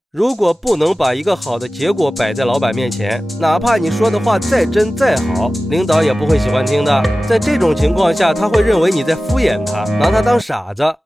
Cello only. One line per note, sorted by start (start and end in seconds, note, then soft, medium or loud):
3.86 4.32 G#2 medium
4.42 4.55 D#2 medium
5.17 5.29 D#2 medium
5.92 6.17 G#2 medium
6.29 6.76 G#2 medium
6.85 7.32 G#2 medium
7.42 7.54 D#2 medium
9.85 10.32 G#2 medium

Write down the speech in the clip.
如果不能把一个好的结果摆在老板面前，哪怕你说的话再真再好，领导也不会喜欢听的。在这种情况下，他会认为你在敷衍他，拿他当傻子。